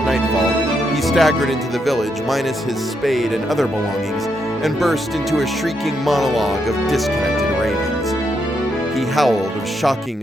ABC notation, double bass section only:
X:1
M:3/4
L:1/8
Q:1/4=180
K:A
V:1 name="Double bass section" clef=bass
C,,4 D,,2 | E,,4- E,, z | A,,,6 | G,,,6 |
A,,,6 | C,,6 | D,,6- | D,,6 |
C,,2 D,,2 E,,,2 | A,,,4- A,,, z |]